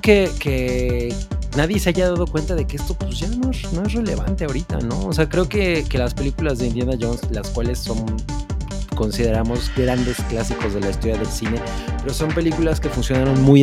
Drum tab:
CC |----------------|----------------|----------------|----------------|
HH |xxoxxxoxxxoxxxox|xxoxxxoxxxoxxxox|xxoxxxoxxxoxxxox|xxoxxxoxxxoxxxox|
CP |----------------|----------------|----------------|----------------|
T2 |----------------|----------------|-o--o--o--o--o--|o--o--o--o--o--o|
BD |o---o---o---o---|o---o---o-o-o---|o---o---o---o---|o---o---o-o-o---|

CC |----------------|----------------|x---------------|----------------|
HH |xxoxxxoxxxoxxxox|xxoxxxoxxxoxxxox|xxoxxxoxxxoxxxox|xxoxxxoxxxoxxxox|
CP |----------------|----------------|----x-------x---|----x-------x---|
T2 |--o--o--o--o--o-|-o--o--o--o--o--|-o--o--o--o--o--|o--o--o--o--o--o|
BD |o---o---o---o---|o---o---o-o-o---|o---o---o---o---|o---o---o-o-o---|